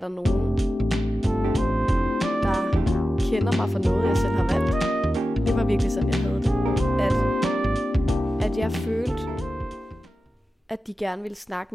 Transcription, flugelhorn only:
1.26 A4
1.58 C5
2.23 D5
3.86 A#4
4.53 C#5
4.73 D#5
6.48 G#4
6.79 C5
7.45 D5
9.09 A4
9.41 C5
10.06 A#4

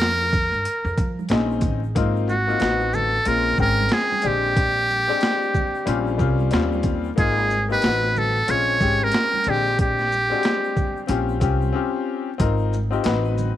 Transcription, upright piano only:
Already playing: G#3 C4 C#4 F4
1.30 G#3 C4 C#4 D#4
1.95 A#3 C4 D#4 F4
2.47 A#3 C4 D#4 F4
2.60 B3 C4 D#4 F#4
3.25 G#3 C4 C#4 F4
3.57 G#3 C4 C#4 G5
4.22 G#3 C4 D4 G4
5.08 G#3 C4 D4 G4
5.86 G3 C4 C#4 F4
6.18 G3 C4 C#4 F4
6.51 G3 C4 C#4 F4
7.16 A#3 C4 D#4 F4
7.68 A#3 C4 D#4 G4
7.82 B3 C4 D#4 F#4
8.47 G#3 C4 C#4 F4
8.80 G#3 C4 C#4 G4
9.46 G#3 C4 D4 G4
10.30 G#3 C4 D4 F#4
10.39 G4
11.07 C4 C#4 F4 G4
11.40 C4 C#4 F4 G4
11.73 C4 C#4 F4 G4
12.38 C4 D#4 F4 A#4
12.91 C4 D#4 F4 G4
13.03 B3 D#4 F#4 B4
13.09 C4

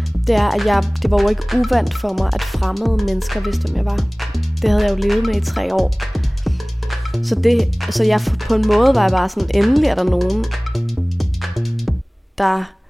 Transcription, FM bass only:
Already playing: D#2
0.15 A#1
0.74 D#2
1.05 D#1
1.73 D#2
2.18 F#1
2.54 F#1
2.85 D#1
3.53 D#2
3.76 A#1
4.35 D#2
4.66 D#1
5.33 D#2
5.79 F#1
6.24 F#1
6.46 A#1
7.14 A#2
7.37 F2
7.95 A#2
8.27 A#1
8.94 A#2
9.40 C#2
9.76 C#2
10.07 A#1
10.75 A#2
10.97 F2
11.56 A#2
11.88 A#1

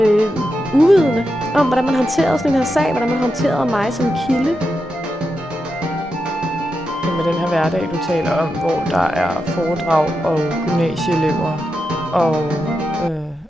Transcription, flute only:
0.37 C6
0.52 A5
0.81 G5
0.98 F5
1.27 A5
1.58 C6
1.74 A5
2.03 G5
2.20 F5
2.49 G5
2.80 A5
2.97 F5
3.24 D#5
3.33 D5
3.40 D#5
3.71 D5
3.84 D#5
4.01 G5
4.31 F5
4.45 D#5
4.92 F5
5.06 D5
5.39 D#5
5.66 F5
5.83 G5
6.12 A5
6.73 A#5
6.86 C6
7.94 A5
8.08 G#5
8.55 G5
9.16 F5
9.30 D#5
9.46 D5
9.62 F5
9.76 F5
9.91 D5
10.23 D#5
10.51 F5
10.69 G5
10.98 A5
11.58 A#5
11.72 C6
12.19 G5
12.33 D#5
12.66 F5
12.80 G5

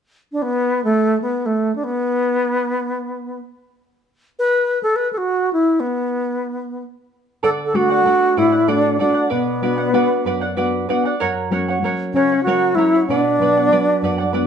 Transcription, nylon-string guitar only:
7.43 D3
7.74 A3 D4 F#4
8.05 A3 D4 F#4
8.37 A2
8.68 A3 D4 F#4
9.01 A3 D4 F#4
9.31 B2
9.62 B3 D4 F#4
9.93 B3 D4 F#4
10.25 F#2
10.56 B3 D4 F#4
10.89 B3 D4 F#4
11.21 F#2
11.51 F#3 A#3 C#4
11.82 F#3 A#3 C#4
12.13 C#3
12.46 F#3 A#3 C#4
12.77 F#3 A#3 C#4
13.09 B2
13.40 F#3 B3 D4
13.70 F#3 B3
14.02 F#2
14.33 F#3 B3 D4

